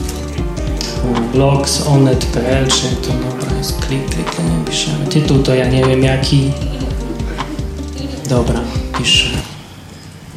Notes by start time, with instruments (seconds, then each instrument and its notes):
Already playing: grand piano D3 F#3 A3, nylon-string guitar F#3 F#4, ambient pad F#4 D5 A5 D6
0.00 808-style bass D2, grand piano D4, closed hi-hat
0.09 closed hi-hat
0.14 closed hi-hat
0.18 grand piano D3, nylon-string guitar D4 D5, closed hi-hat
0.23 closed hi-hat
0.28 closed hi-hat
0.33 closed hi-hat
0.38 808-style bass G1, grand piano D3, nylon-string guitar F3 F4, ambient pad G4 A#5, kick, closed hi-hat
0.57 808-style bass G1, grand piano G3, nylon-string guitar D#4 D#5, kick, closed hi-hat
0.67 kick
0.77 grand piano A#3, closed hi-hat
0.86 nylon-string guitar F3 F4
0.96 808-style bass G1, grand piano G3, kick, closed hi-hat
1.07 nylon-string guitar G3 G4
1.16 grand piano D3, clap, closed hi-hat
1.35 808-style bass D2, grand piano G3, nylon-string guitar G3 G4, kick, closed hi-hat
1.55 nylon-string guitar F3 F4, grand piano D4, closed hi-hat
1.60 closed hi-hat
1.65 closed hi-hat
1.70 closed hi-hat
1.74 grand piano D3, closed hi-hat
1.94 grand piano D#3, nylon-string guitar D#4 D#5, ambient pad D#5 C6 D#6, closed hi-hat
2.13 808-style bass C2, nylon-string guitar F3 F4, grand piano G3, kick, open hi-hat
2.23 kick
2.33 grand piano C4, closed hi-hat
2.43 nylon-string guitar G3 G4
2.52 808-style bass C2, grand piano G3, kick, closed hi-hat
2.62 nylon-string guitar G3 G4
2.72 grand piano D#3, clap, closed hi-hat
2.78 808-style bass G3, closed hi-hat
2.85 closed hi-hat
2.91 808-style bass C2, nylon-string guitar F3 F4, grand piano G3, kick, closed hi-hat
3.10 808-style bass C3, grand piano D#4, nylon-string guitar D#4 D#5, kick, closed hi-hat
3.30 grand piano D#3, closed hi-hat
3.50 808-style bass D#1, grand piano D#3, nylon-string guitar G3 G4, ambient pad F4 A#5 D#6, kick, closed hi-hat
3.69 808-style bass D#1, grand piano F3, nylon-string guitar F3 F4, kick, closed hi-hat
3.79 kick
3.89 grand piano A#3, closed hi-hat
3.98 nylon-string guitar G3 G4
4.08 808-style bass D#1, grand piano F3, kick, closed hi-hat
4.18 nylon-string guitar A3 A4
4.27 grand piano D#3, clap, closed hi-hat
4.47 808-style bass D#1, grand piano F3, nylon-string guitar A3 A4, kick, closed hi-hat
4.66 nylon-string guitar G3 G4, grand piano D#4, closed hi-hat
4.71 closed hi-hat
4.76 closed hi-hat
4.81 closed hi-hat
4.86 grand piano D#3, closed hi-hat
5.05 grand piano D3, nylon-string guitar F#3 F#4, ambient pad F#4 D5 A5 D6, closed hi-hat
5.25 808-style bass D3, grand piano F#3, nylon-string guitar G3 G4, kick, open hi-hat
5.35 kick
5.44 grand piano A3, closed hi-hat
5.54 nylon-string guitar A3 A4
5.64 808-style bass D2, grand piano F#3, kick, closed hi-hat
5.71 nylon-string guitar G4, closed hi-hat
5.75 nylon-string guitar G3, closed hi-hat
5.83 grand piano D3, nylon-string guitar F#3 F#4, clap, closed hi-hat
5.93 closed hi-hat
6.03 808-style bass D2, grand piano F#3, nylon-string guitar F#3 F#4, kick, closed hi-hat
6.22 808-style bass D2, grand piano D4, kick, closed hi-hat
6.27 closed hi-hat
6.32 closed hi-hat
6.37 closed hi-hat
6.42 grand piano D3, nylon-string guitar D4 D5, closed hi-hat
6.47 closed hi-hat
6.52 closed hi-hat
6.57 closed hi-hat
6.61 808-style bass G1, grand piano D3, kick, closed hi-hat
6.81 808-style bass G1, grand piano G3, kick, closed hi-hat
6.91 kick
7.00 grand piano A#3, closed hi-hat
7.20 808-style bass G1, grand piano G3, kick, closed hi-hat
7.39 grand piano D3, clap, closed hi-hat
7.59 808-style bass D2, grand piano G3, kick, closed hi-hat
7.78 grand piano D4, closed hi-hat
7.83 closed hi-hat
7.88 closed hi-hat
7.93 closed hi-hat
7.98 grand piano D3, closed hi-hat
8.17 grand piano D#3, closed hi-hat
8.36 808-style bass C2, grand piano G3, kick, open hi-hat
8.46 kick
8.56 grand piano C4, closed hi-hat
8.75 808-style bass C2, grand piano G3, kick, closed hi-hat
8.95 grand piano D#3, clap, closed hi-hat
9.02 808-style bass G3, closed hi-hat
9.08 closed hi-hat
9.15 808-style bass C2, grand piano G3, kick, closed hi-hat
9.34 808-style bass C3, grand piano D#4, kick, closed hi-hat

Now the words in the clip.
A, Blogs, onet.pl, czy jak to dobra jest, klik, klik, nie piszemy. Tytuł to ja nie wiem jaki. Dobra, piszę.